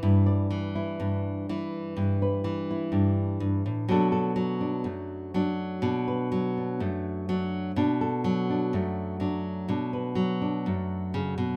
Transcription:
\new Staff \with { instrumentName = "Nylon-string guitar" } { \time 4/4 \key b \phrygian \tempo 4 = 62 << { e'16 d''8 e'16 d'8 e'8 e'16 b'8 e'16 d'4 | <fis a d' a'>16 a'8 d'16 a8 d'8 d'16 b'8 d'16 a8 d'8 | d'16 a'8 d'16 a8 d'8 d'16 b'8 d'16 a4 | } \\ { <g, e>8 e8 g,8 e8 g,8 e8 g,8 g,16 a,16 | b,8 fis8 fis,8 fis8 b,8 fis8 fis,8 fis8 | b,8 fis8 fis,8 fis8 b,8 fis8 fis,8 cis16 b,16 | } >> }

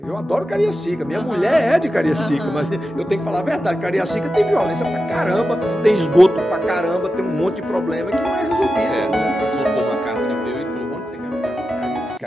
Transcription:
\new Staff \with { instrumentName = "Grand piano" } { \time 4/4 \key e \major \tempo 4 = 118 << { r1 | r1 | <b' e''>8 <dis'' fis''>8 <e'' gis''>8 <dis'' fis''>8 <b' e''>8 <b' dis''>8 <a' cis''>8 <gis' b'>8 | <a' cis''>8 <b' dis''>8 <a' cis''>2~ <a' cis''>8 r8 |
e''16 <e'' gis''>8 a''16 gis''16 <cis'' e''>8. <cis'' fis''>8 <a' cis''>8 dis''16 <a' cis''>8. | <gis' b'>2~ <gis' b'>16 cis''16 dis''16 fis''16 e''16 fis''16 gis''16 fis''16 | } \\ { e16 b16 gis'16 b16 e16 e'16 gis'16 b16 e16 e'16 gis'16 b16 e16 e'16 gis'16 b16 | e16 cis'16 a'16 cis'16 e16 e'16 a'16 cis'16 e16 e'16 a'16 cis'16 e16 e'16 a'16 cis'16 | e16 e'16 gis'16 e'16 e16 b16 gis'16 e'16 e16 b16 gis'16 e'16 e16 b16 r16 e'16 | a16 e'16 a'16 e'16 a16 a'16 e'16 a'16 b16 dis'16 a'16 dis'16 b16 a'16 dis'16 a'16 |
cis'16 e'16 gis'16 e'16 cis'16 gis'16 e'16 gis'16 a16 cis'16 r16 cis'16 a16 r16 cis'16 a'16 | b16 e'16 gis'16 e'16 b16 gis'16 e'16 gis'16 b16 dis'16 fis'16 dis'16 b16 fis'16 dis'16 fis'16 | } >> }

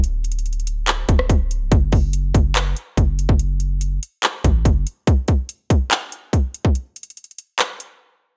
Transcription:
<<
  \new Staff \with { instrumentName = "808-style bass" } { \clef bass \time 4/4 \key fis \minor \tempo 4 = 143 d,,2~ d,,8 d,,8 d,,8. cis,,16 | fis,,8 fis,,4 fis,,4 r8 fis,,8. fis,,16~ | fis,,4. r4 a,,8 fis,,8 r8 | r1 |
r1 | }
  \new DrumStaff \with { instrumentName = "Drums" } \drummode { \time 4/4 \tuplet 3/2 { hh16 r16 r16 <hh hho>16 hh16 hh16 hh16 hh16 hh16 hh16 r16 r16 } <hc hh>8 <hh bd>16 ss16 <hh bd>8 hh8 | <hh bd>8 <hho bd>8 hh8 <hh bd>8 <hc hh>8 hh8 <hh bd>8 hh16 bd16 | hh8 hh8 hh8 hh8 <hc hh>8 <hh bd>8 <hh bd>8 hh8 | <hh bd>8 <hh bd>8 hh8 <hh bd>8 <hc hh>8 hh8 <hh bd>8 hh16 bd16 |
\tuplet 3/2 { hh16 r16 r16 hh16 hh16 hh16 hh16 hh16 hh16 hh16 r16 r16 } <hc hh>8 hh8 r4 | }
>>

